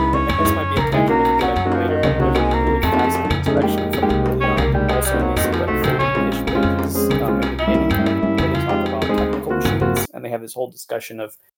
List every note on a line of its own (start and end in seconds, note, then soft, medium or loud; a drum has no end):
0.00 0.24 C#2 medium
0.00 0.22 G#3 medium
0.00 0.16 B3 medium
0.00 0.22 B3 medium
0.00 0.22 D#4 medium
0.00 0.22 E4 medium
0.00 0.15 B5 loud
0.13 0.80 C#4 medium
0.13 0.80 C#6 loud
0.13 high bongo medium
0.13 high conga medium
0.29 0.74 F#2 medium
0.29 high bongo soft
0.29 high conga soft
0.29 low conga medium
0.29 high timbale medium
0.29 claves medium
0.38 0.46 G#3 medium
0.38 0.46 B3 medium
0.38 0.46 D#4 medium
0.38 0.46 E4 medium
0.45 high bongo medium
0.45 high conga soft
0.45 low conga medium
0.45 high timbale medium
0.61 high bongo soft
0.61 high conga soft
0.76 1.51 B1 medium
0.76 0.93 A#3 medium
0.76 0.94 A#5 medium
0.76 high bongo soft
0.76 low bongo medium
0.76 high conga medium
0.76 high timbale medium
0.76 claves medium
0.92 1.04 G#3 medium
0.92 1.08 G#3 medium
0.92 1.05 A#3 medium
0.92 1.05 D#4 medium
0.92 1.04 E4 medium
0.92 1.09 G#5 medium
0.92 high bongo soft
0.92 high conga medium
0.92 high timbale medium
1.08 1.48 A#3 medium
1.08 1.39 A#3 medium
1.08 1.48 C#4 medium
1.08 1.48 D#4 medium
1.08 1.48 F#4 medium
1.08 1.39 A#5 loud
1.08 high bongo medium
1.08 high conga soft
1.24 high conga soft
1.24 high timbale medium
1.39 1.75 F#3 medium
1.39 1.77 F#5 medium
1.39 high bongo medium
1.39 high conga medium
1.39 high timbale medium
1.39 claves medium
1.56 2.00 F#2 loud
1.56 high bongo soft
1.56 high timbale medium
1.65 2.04 A#3 medium
1.65 2.04 C#4 medium
1.65 2.04 D#4 medium
1.65 2.04 F#4 medium
1.72 1.90 F3 medium
1.72 1.93 F5 medium
1.72 high bongo medium
1.72 high conga soft
1.88 2.20 D#3 medium
1.88 2.21 D#5 medium
1.88 high bongo soft
1.88 high conga soft
2.03 2.77 C2 medium
2.03 high bongo soft
2.03 low bongo medium
2.03 high conga medium
2.03 high timbale medium
2.03 low timbale medium
2.03 claves medium
2.19 2.39 F#3 medium
2.19 2.31 A#3 medium
2.19 2.31 C#4 medium
2.19 2.31 D#4 medium
2.19 2.31 F#4 medium
2.19 2.39 F#5 medium
2.19 high bongo soft
2.19 high conga medium
2.35 2.55 G#3 medium
2.35 2.74 A#3 medium
2.35 2.74 C4 medium
2.35 2.74 D#4 medium
2.35 2.74 F#4 medium
2.35 2.55 G#5 loud
2.35 high bongo medium
2.35 high timbale medium
2.35 claves medium
2.51 2.85 A#3 medium
2.51 2.87 A#5 loud
2.51 high conga soft
2.51 high timbale medium
2.67 high bongo medium
2.67 high conga medium
2.82 3.27 F2 medium
2.82 3.31 A3 medium
2.82 3.32 A5 medium
2.82 high bongo medium
2.82 high conga soft
2.82 low conga medium
2.82 high timbale medium
2.82 claves medium
2.92 2.99 A#3 medium
2.92 2.99 C4 medium
2.92 3.00 D#4 medium
2.92 3.00 F#4 medium
2.92 high bongo medium
2.99 high conga soft
2.99 high timbale medium
3.04 high bongo medium
3.14 high bongo medium
3.14 high conga soft
3.25 low bongo medium
3.30 4.04 F2 medium
3.30 high conga medium
3.30 high timbale loud
3.30 claves medium
3.46 3.58 A3 medium
3.46 3.58 C#4 medium
3.46 3.58 D#4 medium
3.46 3.58 G#4 medium
3.46 low bongo medium
3.46 high conga medium
3.46 high timbale medium
3.57 low bongo medium
3.62 3.90 G#3 medium
3.62 3.90 A#3 medium
3.62 3.90 D#4 medium
3.62 3.91 G4 loud
3.62 high bongo medium
3.62 high conga soft
3.78 high conga soft
3.78 high timbale medium
3.93 high bongo medium
3.93 high conga medium
3.93 high timbale medium
3.93 claves medium
4.02 4.30 G#3 medium
4.02 4.30 A#3 medium
4.02 4.30 D#4 medium
4.02 4.30 G4 loud
4.09 4.54 C2 medium
4.09 high bongo soft
4.09 high timbale medium
4.26 high bongo medium
4.41 4.65 G#3 medium
4.41 4.65 A#3 medium
4.41 4.58 C#4 medium
4.41 4.65 D#4 medium
4.41 4.65 G4 medium
4.41 high bongo soft
4.41 high conga soft
4.57 5.31 C2 medium
4.57 4.73 A#3 medium
4.57 high bongo soft
4.57 low bongo medium
4.57 high conga medium
4.57 high timbale medium
4.57 claves medium
4.72 4.91 G3 medium
4.72 4.90 G#3 medium
4.72 4.90 A#3 medium
4.72 4.90 D#4 medium
4.72 4.90 G4 medium
4.72 high bongo soft
4.72 high conga medium
4.89 5.05 G#3 medium
4.89 high bongo medium
4.89 high timbale medium
4.89 claves medium
5.04 5.23 G3 medium
5.04 high conga soft
5.04 high timbale medium
5.13 5.35 A#3 medium
5.13 5.35 C4 medium
5.13 5.35 D#4 medium
5.13 5.35 F#4 medium
5.20 5.36 F#3 medium
5.20 high bongo medium
5.20 high conga medium
5.36 5.66 F2 medium
5.36 5.54 D#3 medium
5.36 high bongo soft
5.36 high conga soft
5.36 low conga medium
5.36 high timbale medium
5.36 claves medium
5.44 5.53 A#3 medium
5.44 5.53 C4 medium
5.44 5.53 D#4 medium
5.44 5.52 F#4 medium
5.52 5.66 F3 medium
5.52 high bongo medium
5.52 high conga soft
5.52 high timbale medium
5.67 5.83 C2 medium
5.67 5.84 A3 medium
5.67 6.01 A3 medium
5.67 6.01 C4 medium
5.67 6.02 D#4 medium
5.67 6.02 F#4 medium
5.67 high bongo soft
5.67 high conga soft
5.83 6.58 A#1 medium
5.83 5.98 C4 medium
5.83 high bongo soft
5.83 low bongo medium
5.83 high conga medium
5.83 high timbale medium
5.83 claves medium
5.99 6.29 C#4 loud
5.99 high bongo soft
5.99 high conga medium
5.99 high timbale medium
6.15 6.44 G#3 medium
6.15 6.44 C4 medium
6.15 6.44 C#4 medium
6.15 6.44 F4 medium
6.15 high bongo medium
6.15 high conga soft
6.32 high conga soft
6.32 high timbale medium
6.47 high bongo medium
6.47 high conga medium
6.47 high timbale medium
6.47 claves medium
6.55 6.83 G#3 loud
6.55 6.83 C4 medium
6.55 6.83 C#4 medium
6.55 6.83 F4 loud
6.63 7.08 F2 medium
6.63 high bongo soft
6.63 high timbale medium
6.79 high bongo medium
6.79 high conga soft
6.95 7.17 G#3 medium
6.95 7.17 C4 medium
6.95 7.17 C#4 medium
6.95 7.18 G#4 medium
6.95 high bongo soft
6.95 high conga soft
7.10 7.85 C2 medium
7.10 high bongo soft
7.10 low bongo medium
7.10 high conga medium
7.10 high timbale medium
7.10 claves medium
7.27 7.44 G#3 medium
7.27 7.43 C4 medium
7.27 7.43 C#4 medium
7.27 7.43 F4 medium
7.27 high bongo soft
7.42 high bongo medium
7.42 high conga soft
7.42 high timbale medium
7.42 claves medium
7.59 7.89 E4 medium
7.59 high conga soft
7.59 high timbale medium
7.67 7.89 G3 medium
7.67 7.89 A#3 medium
7.67 7.89 C#4 medium
7.67 7.89 E4 medium
7.74 high bongo medium
7.74 high conga medium
7.90 8.20 G2 medium
7.90 8.08 C4 medium
7.90 high bongo soft
7.90 high conga soft
7.90 low conga medium
7.90 high timbale loud
7.90 claves medium
7.98 8.15 G3 medium
7.98 8.15 A#3 medium
7.98 8.15 C#4 medium
7.98 8.15 E4 medium
8.06 8.55 E4 medium
8.06 high bongo medium
8.06 high conga soft
8.06 high timbale medium
8.22 8.37 G2 medium
8.22 8.55 G3 medium
8.22 8.55 A#3 medium
8.22 8.56 C#4 medium
8.22 8.55 E4 medium
8.22 high bongo soft
8.22 high conga soft
8.38 9.12 F2 medium
8.38 high bongo soft
8.38 low bongo medium
8.38 high conga medium
8.38 high timbale loud
8.38 claves medium
8.54 8.86 F4 medium
8.54 high bongo soft
8.54 high conga medium
8.54 high timbale medium
8.69 8.98 G#3 medium
8.69 8.98 C4 medium
8.69 8.98 D#4 medium
8.69 8.98 G4 medium
8.69 high bongo medium
8.69 high conga soft
8.86 high conga soft
8.86 high timbale medium
9.02 high bongo medium
9.02 high conga medium
9.02 high timbale medium
9.02 claves medium
9.09 9.33 G#3 medium
9.09 9.33 C4 medium
9.09 9.33 D#4 medium
9.09 9.33 G#4 loud
9.18 9.62 D2 medium
9.18 high bongo soft
9.18 high timbale medium
9.33 high bongo medium
9.33 high conga soft
9.49 9.72 A#3 medium
9.49 9.72 C4 medium
9.49 9.72 F4 medium
9.49 9.72 F#4 medium
9.49 high bongo soft
9.49 high conga soft
9.65 10.05 G1 medium
9.65 high bongo soft
9.65 low bongo medium
9.65 high conga medium
9.65 high timbale medium
9.65 claves medium
9.80 9.97 A#3 medium
9.80 9.97 C4 medium
9.80 9.97 F4 medium
9.80 9.97 F#4 loud
9.80 high bongo soft
9.80 high conga medium
9.96 high bongo medium
9.96 high conga soft
9.96 high timbale medium
9.96 claves medium